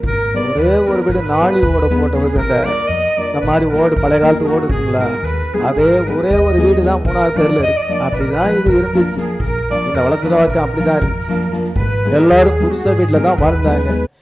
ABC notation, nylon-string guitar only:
X:1
M:9/8
L:1/8
Q:3/8=76
K:none
V:1 name="Nylon-string guitar"
z [_C_E_A_c] z [CEAc] z [CEAc] z [CEAc] [CEAc] | z [_B,DF_B] z [B,DFB] z [B,DFB] z [B,DFB] [B,DFB] | z [_A,_C_E_A] z [A,CEA] z [A,CEA] z [A,CEA] [A,CEA] | z [F,_B,DF] z [F,B,DF] z [F,B,DF] z [F,B,DF] [F,B,DF] |
z [F,_B,DF] z [F,B,DF] z [F,B,DF] z [F,B,DF] [F,B,DF] | z [_A,_C_E_A] z [A,CEA] z [A,CEA] z [A,CEA] [A,CEA] |]